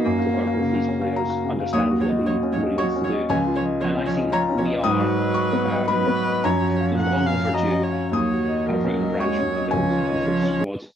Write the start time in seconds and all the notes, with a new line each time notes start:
0.04 F#2 A#3
0.18 F#4 F5
0.34 C#4
0.46 F#4 F5
0.60 C#3
0.75 F#4 F5
0.88 C#4
1.01 F#4 F5
1.16 A#5
1.29 F#4 F5
1.45 C#3
1.59 F#4 F5
1.73 D#2 F#3 C#5 D#6
1.91 F#4
1.99 F#3 C#5
2.08 D#5
2.26 F#3 F#4 C#5
2.43 C#4
2.52 F#3 C#5
2.60 D#5
2.78 F#3 F#4 C#5 C#6
2.96 C#4
3.04 F#3 C#5
3.13 D#5
3.29 C#2 F3 C#5 G#5
3.47 F4
3.56 F3 C#5
3.64 D#5
3.81 F3 F4 C#5
3.97 C#4
4.06 F3 C#5
4.14 D#5
4.30 F3 F4 C#5 A#5
4.49 C#4
4.58 F3 C#5
4.65 D#5
4.83 G#2 F#3 B4 D#6
5.00 F#4
5.17 D#5
5.34 F#4 C#6
5.53 B3
5.71 D#5
5.88 F#3 F#4 B4 B5
6.07 B3
6.25 D#5
6.44 F#2 F3 C#5 A#5
6.62 F#4
6.81 F5
6.98 F#4 F#5
7.16 C#4
7.26 F5
7.34 F5
7.53 F3 F#4 D#5 A#5
7.71 C#4
7.83 C#5
7.92 F5
8.11 D#2 F#3 C#5 D#6
8.31 F#4
8.40 D#3
8.48 D#5
8.66 F3 F#4 A#4
8.84 C#4
8.93 F#3
9.03 D#5
9.18 G#3 F#4 C#5 C#6
9.38 C#4
9.47 F#3
9.55 D#5
9.71 C#2 F3 C#5 G#5
9.90 F4
9.98 D#3
10.07 D#5
10.24 F3 F4
10.43 C#4
10.52 F3
10.60 D#5